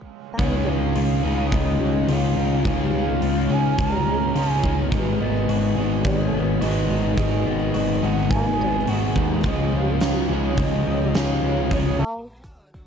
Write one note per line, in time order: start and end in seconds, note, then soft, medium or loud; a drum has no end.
0.38 0.66 C#2 medium
0.38 1.26 C#3 medium
0.38 1.51 D#3 medium
0.38 1.25 G#3 medium
0.38 1.25 C#4 medium
0.38 1.24 F4 medium
0.38 4.89 F4 medium
0.38 1.23 G#4 medium
0.38 4.89 C#5 medium
0.38 0.71 C#5 medium
0.38 12.05 G#5 medium
0.38 2.65 D#6 medium
0.38 kick loud
0.38 open hi-hat soft
0.67 0.94 C#2 medium
0.67 1.80 G#3 medium
0.67 1.55 F5 medium
0.95 1.22 C#2 medium
0.95 1.52 C#3 medium
0.95 1.25 G#3 medium
0.95 1.23 C#4 medium
0.95 2.07 F4 medium
0.95 open hi-hat soft
1.23 1.51 C#2 medium
1.23 2.06 C#3 medium
1.23 2.08 G#3 medium
1.23 2.08 C#4 medium
1.23 2.37 D#4 medium
1.23 2.07 F4 medium
1.23 2.10 G#4 medium
1.52 1.79 C#2 medium
1.52 2.08 C#3 medium
1.52 2.65 D#3 medium
1.52 2.10 G#3 medium
1.52 2.10 C#4 medium
1.52 2.15 D#5 medium
1.52 kick loud
1.52 open hi-hat soft
1.79 2.07 C#2 medium
1.79 2.94 G#3 medium
2.08 2.35 C#2 medium
2.08 2.63 C#3 medium
2.08 2.65 G#3 medium
2.08 2.64 C#4 medium
2.08 3.21 F4 medium
2.08 2.64 F4 medium
2.08 2.67 G#4 medium
2.08 open hi-hat soft
2.13 2.66 F5 medium
2.36 2.64 C#2 medium
2.36 3.50 D#4 medium
2.65 2.92 C#2 medium
2.65 3.48 C#3 medium
2.65 3.77 D#3 medium
2.65 3.51 G#3 medium
2.65 3.49 C#4 medium
2.65 3.48 F4 medium
2.65 3.49 G#4 medium
2.65 3.54 F5 medium
2.65 4.90 F6 medium
2.65 kick loud
2.65 open hi-hat soft
2.93 3.20 C#2 medium
2.93 4.06 G#3 medium
3.22 3.49 C#2 medium
3.22 3.78 C#3 medium
3.22 3.54 G#3 medium
3.22 3.50 C#4 medium
3.22 4.35 F4 medium
3.22 open hi-hat soft
3.49 3.77 C#2 medium
3.49 4.33 C#3 medium
3.49 4.35 G#3 medium
3.49 4.34 C#4 medium
3.49 4.63 D#4 medium
3.49 4.33 F4 medium
3.49 4.37 G#4 medium
3.49 3.81 G#5 loud
3.78 4.06 C#2 medium
3.78 4.33 C#3 medium
3.78 4.92 D#3 medium
3.78 4.35 G#3 medium
3.78 4.35 C#4 medium
3.78 4.39 A#5 medium
3.78 kick loud
3.78 open hi-hat soft
4.06 4.34 C#2 medium
4.06 5.21 G#3 medium
4.35 4.62 C#2 medium
4.35 4.90 C#3 medium
4.35 4.92 G#3 medium
4.35 4.91 C#4 medium
4.35 4.92 F4 medium
4.35 4.91 F4 medium
4.35 4.93 G#4 medium
4.35 4.79 G#5 loud
4.35 open hi-hat soft
4.64 4.91 C#2 medium
4.64 5.77 D#4 medium
4.64 kick medium
4.90 5.19 G#1 medium
4.90 5.78 G#2 medium
4.90 5.75 D#3 medium
4.90 6.04 D#3 medium
4.90 5.77 G#3 medium
4.90 5.77 B3 medium
4.90 5.77 D#4 medium
4.90 9.40 F#4 medium
4.90 5.76 G#4 medium
4.90 9.40 B4 medium
4.90 5.22 B4 medium
4.90 12.05 D#6 medium
4.90 kick loud
4.90 open hi-hat soft
5.21 5.47 G#1 medium
5.21 6.33 B3 medium
5.21 5.78 D#5 medium
5.47 5.75 G#1 medium
5.47 6.05 G#2 medium
5.47 5.78 D#3 medium
5.47 5.76 G#3 medium
5.47 6.60 F#4 medium
5.47 open hi-hat soft
5.76 6.04 G#1 medium
5.76 6.60 G#2 medium
5.76 6.60 D#3 medium
5.76 6.62 G#3 medium
5.76 6.60 B3 medium
5.76 6.63 D#4 medium
5.76 6.90 D#4 medium
5.76 6.63 G#4 medium
6.04 6.32 G#1 medium
6.04 6.60 G#2 medium
6.04 7.16 D#3 medium
6.04 6.62 D#3 medium
6.04 6.63 G#3 medium
6.04 6.63 C#5 medium
6.04 kick loud
6.04 open hi-hat soft
6.32 6.60 G#1 medium
6.32 7.44 B3 medium
6.61 6.88 G#1 medium
6.61 7.16 G#2 medium
6.61 7.17 D#3 medium
6.61 7.19 G#3 medium
6.61 7.17 B3 medium
6.61 7.19 D#4 medium
6.61 7.73 F#4 medium
6.61 7.20 G#4 medium
6.61 7.17 D#5 medium
6.61 open hi-hat medium
6.90 7.17 G#1 medium
6.90 8.02 D#4 medium
7.17 7.44 G#1 medium
7.17 8.01 G#2 medium
7.17 8.29 D#3 medium
7.17 8.02 D#3 medium
7.17 8.03 G#3 medium
7.17 8.02 B3 medium
7.17 8.03 D#4 medium
7.17 8.02 G#4 medium
7.17 8.05 D#5 medium
7.17 kick loud
7.17 open hi-hat soft
7.46 7.73 G#1 medium
7.46 8.58 B3 medium
7.74 8.02 G#1 medium
7.74 8.29 G#2 medium
7.74 8.03 D#3 medium
7.74 8.02 G#3 medium
7.74 8.87 F#4 medium
7.74 open hi-hat soft
8.02 8.30 G#1 medium
8.02 8.87 G#2 medium
8.02 8.87 D#3 medium
8.02 8.89 G#3 medium
8.02 8.86 B3 medium
8.02 9.15 D#4 medium
8.02 8.90 D#4 medium
8.02 8.90 G#4 medium
8.02 8.32 F#5 medium
8.30 8.58 G#1 medium
8.30 8.85 G#2 medium
8.30 9.44 D#3 medium
8.30 8.86 D#3 medium
8.30 8.88 G#3 medium
8.30 8.91 G#5 loud
8.30 kick loud
8.30 open hi-hat soft
8.59 8.86 G#1 medium
8.59 9.44 B3 medium
8.87 9.14 G#1 medium
8.87 9.43 G#2 medium
8.87 9.43 D#3 medium
8.87 9.44 G#3 medium
8.87 9.44 B3 medium
8.87 9.45 D#4 medium
8.87 9.44 F#4 medium
8.87 9.46 G#4 medium
8.87 9.31 F#5 medium
8.87 open hi-hat soft
9.15 9.43 D#2 medium
9.15 9.47 D#4 medium
9.15 kick medium
9.44 9.71 C#2 medium
9.44 10.31 C#3 medium
9.44 9.72 F3 medium
9.44 10.30 G#3 medium
9.44 10.30 C#4 medium
9.44 12.05 F4 medium
9.44 10.29 F4 medium
9.44 10.28 G#4 medium
9.44 12.05 C#5 medium
9.44 9.78 D#5 medium
9.44 kick loud
9.44 open hi-hat soft
9.72 9.99 C#2 medium
9.72 10.57 F3 medium
9.77 10.33 F5 medium
10.00 10.28 C#2 medium
10.00 10.57 C#3 medium
10.00 10.31 G#3 medium
10.00 10.28 C#4 medium
10.00 11.14 D#4 medium
10.00 snare medium
10.00 open hi-hat soft
10.29 10.56 C#2 medium
10.29 11.13 C#3 medium
10.29 11.43 G#3 medium
10.29 11.14 G#3 medium
10.29 11.13 C#4 medium
10.29 11.12 F4 medium
10.29 11.16 G#4 medium
10.57 10.84 C#2 medium
10.57 11.13 C#3 medium
10.57 10.85 F3 medium
10.57 11.15 G#3 medium
10.57 11.15 C#4 medium
10.57 11.17 D#5 medium
10.57 kick loud
10.57 open hi-hat soft
10.86 11.13 C#2 medium
10.86 11.70 F3 medium
11.14 11.41 C#2 medium
11.14 11.68 C#3 medium
11.14 11.70 G#3 medium
11.14 11.70 C#4 medium
11.14 12.05 D#4 medium
11.14 11.70 F4 medium
11.14 11.72 G#4 medium
11.14 11.75 F5 medium
11.14 snare loud
11.14 open hi-hat soft
11.43 11.69 C#2 medium
11.43 12.05 G#3 medium
11.69 11.98 C#2 medium
11.69 12.05 C#3 medium
11.69 11.98 F3 medium
11.69 12.05 G#3 medium
11.69 12.05 C#4 medium
11.69 12.05 F4 medium
11.69 12.05 G#4 medium
11.69 kick loud
11.69 open hi-hat soft
11.73 12.03 C#5 medium
11.99 12.05 C#2 medium
11.99 12.05 F3 medium